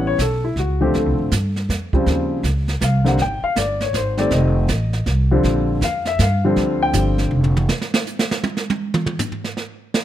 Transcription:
Already playing: upright bass A1, upright piano E3 G3 B3 C#4
0.07 upright piano C#5
0.18 upright bass B1, upright piano A4, kick, snare, hi-hat pedal
0.44 upright piano E4
0.56 upright bass C#2, upright piano F#4, kick, snare
0.81 upright piano D3 F3 A3 C4 G4
0.94 upright bass D2, upright piano A4, brush sweep, kick, snare
1.06 upright bass C2
1.18 upright bass A1
1.31 upright bass G2, kick, snare, hi-hat pedal
1.56 snare
1.69 upright bass F2, kick, snare, hi-hat pedal
1.93 upright piano C#3 F3 G3 C4, kick
2.06 upright bass D#2, brush sweep, kick, snare
2.43 upright bass C#2, kick, snare, hi-hat pedal
2.68 snare
2.81 upright bass C2, upright piano F5, kick, snare, hi-hat pedal
3.04 upright piano D3 G3 A#3 C4 F#5, snare
3.18 upright bass G#1, brush sweep, kick, snare
3.22 upright piano G5
3.42 upright piano F5, muted upright bass stroke
3.56 upright bass G1, upright piano D5, kick, snare, hi-hat pedal
3.81 upright piano C#5, snare
3.93 upright bass G#1, upright piano C5, kick, snare, hi-hat pedal
4.17 upright piano D#3 G3 A3 C4 D5, snare
4.31 upright bass F1, upright piano D#5, brush sweep, kick, snare
4.68 upright bass A1, kick, snare, hi-hat pedal
4.93 snare
5.06 upright bass C2, kick, snare
5.31 upright piano D3 F3 G3 C4
5.43 upright bass A#1, brush sweep, kick, snare
5.81 upright bass F2, upright piano F5, kick, snare, hi-hat pedal
6.05 upright piano E5, snare
6.19 upright bass G2, upright piano F5, kick, snare, hi-hat pedal
6.45 upright piano D3 F3 G3 C4
6.56 upright bass D2, brush sweep, kick, snare
6.83 upright piano G5
6.93 upright bass G1, upright piano D3 F3 G3 C4, kick, snare, hi-hat pedal
7.18 snare
7.31 upright bass F1
7.44 floor tom
7.57 mid tom
7.69 snare
7.82 snare
7.94 snare
8.07 hi-hat pedal
8.19 snare
8.31 snare
8.44 high tom
8.57 snare
8.70 high tom
8.94 mid tom
9.06 mid tom
9.19 floor tom, hi-hat pedal
9.32 floor tom
9.44 snare
9.57 snare
9.94 snare

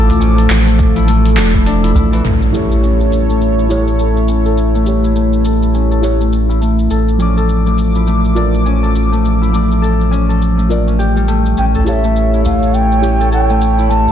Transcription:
Already playing: sub bass A1, analog synth pad F3 A4 D6, harp A3 C#4 E4 A4
0.08 open hi-hat, udu, shaker
0.20 harp C#4, shaker
0.38 harp A4, open hi-hat, shaker
0.50 sub bass A1, clap, open hi-hat, shaker
0.66 harp A3, open hi-hat, shaker
0.78 kick, udu, shaker
0.96 harp E4, open hi-hat, shaker
1.08 harp A3, open hi-hat, shaker
1.25 open hi-hat, shaker
1.37 sub bass E1, harp D4, clap, shaker
1.55 harp E4, kick, shaker
1.66 harp D4, open hi-hat, shaker
1.83 harp E4, open hi-hat, shaker
1.95 sub bass A1, harp E4, udu, shaker
2.13 harp E3, open hi-hat, shaker
2.24 sub bass A1, analog synth pad A3 E4 A4 C#5, harp A3, impact, shaker
2.42 shaker
2.52 synth keys E4 G4, harp A4, shaker
2.56 synth keys C#5
2.72 shaker
2.83 harp C#4, shaker
3.00 harp A4, shaker
3.12 shaker
3.29 harp A3, shaker
3.41 shaker
3.58 harp E4, shaker
3.69 harp A3, synth keys E4 G4 C#5, shaker
3.87 shaker
3.99 harp A4, shaker
4.17 shaker
4.28 harp C#4, shaker
4.46 harp A4, shaker
4.58 shaker
4.75 harp A3, shaker
4.84 synth keys E4 G4 C#5, shaker
5.04 harp E4, shaker
5.16 harp A3, shaker
5.33 shaker
5.45 harp A4, shaker
5.62 shaker
5.74 harp C#4, shaker
5.91 harp A4, shaker
6.02 synth keys E4 G4 C#5, shaker
6.20 harp A3, shaker
6.33 shaker
6.49 harp E4, shaker
6.61 harp A3, shaker
6.79 shaker
6.91 sub bass A1, analog synth pad F3 D6, harp A4, shaker
7.08 shaker
7.18 synth keys F3, harp C#4, shaker
7.22 synth keys D6
7.37 harp A4, shaker
7.49 shaker
7.66 harp A3, shaker
7.78 shaker
7.95 harp E4, shaker
8.07 harp A3, shaker
8.25 shaker
8.35 synth keys F4 A#4 D5, harp A4, shaker
8.54 shaker
8.66 harp C#4, shaker
8.83 harp A4, shaker
8.95 shaker
9.12 harp A3, shaker
9.25 shaker
9.42 harp E4, shaker
9.51 synth keys F3 D6, harp A3, shaker
9.72 shaker
9.82 harp A4, shaker
10.01 shaker
10.11 harp C#4, shaker
10.29 harp A4, shaker
10.42 shaker
10.57 harp A3, shaker
10.69 synth keys F4 A#4 D5, shaker
10.87 harp C#4, shaker
10.99 harp G4, shaker
11.16 harp G3, shaker
11.28 harp A3, shaker
11.46 shaker
11.57 sub bass A1, analog synth pad A3 E4 A4 C#5, harp C#4, bansuri G5, shaker
11.75 harp A4, udu, shaker
11.84 synth keys E4 G4, harp A4, bansuri F5, shaker
11.89 synth keys C#5, bansuri E5
12.04 harp A3, shaker
12.16 shaker
12.34 harp E4, shaker
12.45 harp A3, bansuri F5, udu, shaker
12.63 shaker
12.74 bansuri G5, shaker
12.92 shaker
13.02 harp C#4, synth keys E4 G4 C#5, shaker
13.20 harp A4, shaker
13.32 harp A4, bansuri G5, shaker
13.49 harp A3, shaker
13.61 shaker
13.79 harp E4, shaker
13.90 harp A3, analog synth pad G4, bansuri A5, shaker
14.08 udu, shaker

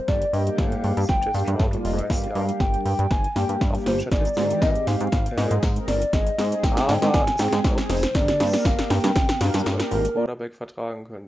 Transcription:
Already playing: soft synth lead C5
0.08 analog synth bass G1, analog polysynth G3 A#3 D4 G4, soft synth lead D5, kick, snare
0.22 closed hi-hat
0.33 analog synth bass G2, analog polysynth G3 A#3 D4 G4, soft synth lead D#5, open hi-hat
0.47 analog polysynth G3 A#3 D4 G4, closed hi-hat
0.58 analog synth bass G1, soft synth lead F5, kick, snare
0.72 closed hi-hat
0.84 analog synth bass G2, open hi-hat
0.97 analog synth bass G2, closed hi-hat
1.09 analog synth bass G1, soft synth lead G5, kick, snare
1.22 closed hi-hat
1.34 analog synth bass G2, analog polysynth G3 A#3 D4 G4, soft synth lead F5, open hi-hat
1.48 analog synth bass G2, closed hi-hat
1.59 analog synth bass G2, kick, snare
1.73 analog polysynth G3 A#3 D4 F4, closed hi-hat
1.85 analog synth bass F1, soft synth lead D#5, open hi-hat
1.99 closed hi-hat
2.10 analog synth bass G1, analog polysynth G3 A#3 D4 G4, soft synth lead F5, kick, snare
2.24 closed hi-hat
2.35 analog synth bass G2, analog polysynth G3 A#3 D4 A#4, open hi-hat
2.48 analog polysynth G3 A#3 D4 G4, closed hi-hat
2.60 analog synth bass G1, soft synth lead G5, kick, snare
2.74 closed hi-hat
2.86 analog synth bass G2, soft synth lead G5, open hi-hat
2.99 analog synth bass G2, closed hi-hat
3.11 analog synth bass G1, soft synth lead G#5, kick, snare
3.24 closed hi-hat
3.36 analog synth bass G2, analog polysynth G3 A#3 D4 G4, soft synth lead G5, snare, open hi-hat
3.49 analog synth bass G2, closed hi-hat
3.61 analog synth bass G2, kick, snare
3.74 analog polysynth G3 A#3 D4 G4, closed hi-hat
3.86 analog synth bass G1, soft synth lead C5, snare, open hi-hat
4.00 closed hi-hat
4.11 analog synth bass G#1, analog polysynth G#3 C4 D#4 G#4, soft synth lead D5, kick, snare, shaker
4.25 closed hi-hat, shaker
4.37 analog synth bass G#2, analog polysynth G#3 C4 D#4 G#4, snare, open hi-hat, shaker
4.50 analog polysynth G#3 C4 D#4 G4, closed hi-hat, shaker
4.62 analog synth bass G#1, soft synth lead D#5, kick, snare, tambourine, shaker
4.75 closed hi-hat, shaker
4.87 analog synth bass G#2, soft synth lead F5, snare, open hi-hat, shaker
5.00 analog synth bass G#2, closed hi-hat, shaker
5.12 analog synth bass G#1, kick, snare, shaker
5.26 closed hi-hat, shaker
5.37 analog synth bass G#2, analog polysynth G#3 C4 D#4 G#4, soft synth lead D#5, snare, open hi-hat, shaker
5.51 analog synth bass G#2, closed hi-hat, shaker
5.63 analog synth bass G#2, kick, snare, tambourine, shaker
5.76 analog polysynth G#3 C4 D#4 A#4, closed hi-hat, shaker
5.88 analog synth bass G1, soft synth lead D5, snare, open hi-hat, shaker
6.02 closed hi-hat, shaker
6.13 analog synth bass G#1, analog polysynth G#3 C4 D#4 G#4, soft synth lead D#5, kick, snare, shaker
6.27 closed hi-hat, shaker
6.38 analog synth bass G#2, analog polysynth G#3 C4 D#4 G#4, snare, open hi-hat, shaker
6.51 analog polysynth G#3 C4 D#4 G#4, closed hi-hat, shaker
6.63 analog synth bass G#1, soft synth lead G5, kick, snare, tambourine, shaker
6.77 snare, closed hi-hat, shaker
6.89 analog synth bass G#2, snare, open hi-hat, shaker
7.02 analog synth bass G#2, snare, closed hi-hat, shaker
7.14 analog synth bass G#1, soft synth lead G#5, kick, snare, shaker
7.27 snare, closed hi-hat, shaker
7.39 analog synth bass G#2, analog polysynth G#3 C4 D#4 G#4, soft synth lead G5, snare, open hi-hat, shaker
7.52 analog synth bass G#2, snare, closed hi-hat, shaker
7.64 analog synth bass G#2, kick, snare, tambourine, shaker
7.77 analog polysynth G#3 C4 D#4 G#4, snare, closed hi-hat, shaker
7.90 analog synth bass F1, soft synth lead C5, snare, open hi-hat, shaker
8.03 snare, closed hi-hat, shaker
8.14 analog synth bass G1, analog polysynth A#3 D4 G4 A#4, soft synth lead D5, kick, snare, shaker
8.28 snare, closed hi-hat, shaker
8.40 analog synth bass G2, analog polysynth A#3 D4 G4 C5, snare, open hi-hat, shaker
8.53 analog polysynth A#3 D4 G4 A#4, snare, closed hi-hat, shaker
8.65 analog synth bass G1, soft synth lead F5, kick, snare, tambourine, shaker
8.79 snare, closed hi-hat, shaker
8.90 analog synth bass G2, soft synth lead G5, snare, open hi-hat, shaker
9.04 analog synth bass G2, snare, closed hi-hat, shaker
9.16 analog synth bass G1, kick, snare, shaker
9.29 snare, closed hi-hat, shaker
9.41 analog synth bass G2, analog polysynth A#3 D4 G4 A#4, soft synth lead F5, snare, open hi-hat, shaker
9.54 analog synth bass G2, snare, closed hi-hat, shaker
9.66 analog synth bass G2, snare, tambourine, shaker
9.79 analog polysynth A#3 D4 G4 A#4, snare, closed hi-hat, shaker
9.91 analog synth bass G#1, soft synth lead A#4, open hi-hat, shaker
10.05 closed hi-hat, shaker
10.16 analog polysynth A#3 D4 F4 A#4, soft synth lead D5

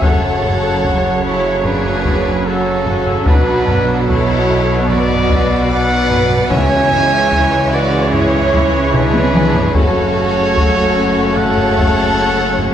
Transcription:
0.01 double bass section F#1, cello section F#2, trombone section C#3 F#3, viola section F#3 C#5, french horn section F#4 C#5, violin section A4 C#5, trumpet section F#5, taiko
0.43 taiko low
0.84 taiko
1.24 violin section E4 A4, trumpet section C#5
1.64 violin section D4 G#4, trumpet section B4, taiko low
1.85 taiko low
2.05 taiko
2.45 violin section C#4 F#4, trumpet section A4
2.86 taiko low
3.06 taiko low
3.26 double bass section B1, trombone section B2, cello section B2, french horn section B3, viola section B3, violin section D4 F#4, trumpet section B4, taiko
3.67 taiko low
4.06 violin section E4 A4, trumpet section C#5, taiko
4.88 violin section F#4 B4, trumpet section D5, taiko low
5.09 taiko low
5.29 taiko
5.68 violin section B4 D5, trumpet section F#5
6.10 taiko low
6.30 taiko low
6.50 double bass section C#2, cello section C#3, timpani C#3, viola section E3, trombone section G#3, french horn section G#3 E4, violin section C#5 E5, trumpet section G#5, taiko
6.91 taiko low
7.31 trombone section E3, viola section C#5, taiko
7.71 violin section F#4 B4, trumpet section D5
8.12 violin section E4 G#4, trumpet section C#5, taiko low
8.34 taiko low
8.54 taiko
8.93 violin section D4 G#4, trumpet section B4, taiko low-mid
9.14 taiko high
9.35 taiko mid
9.55 taiko low
9.74 double bass section F#1, cello section F#2, trombone section C#3 A3, viola section A3 C#4, french horn section C#4 F#4, violin section F#4 A4, trumpet section C#5, taiko
10.16 taiko low
10.57 taiko
11.36 violin section A4 C#5, trumpet section F#5, taiko low
11.57 taiko low
11.78 taiko
12.58 taiko low

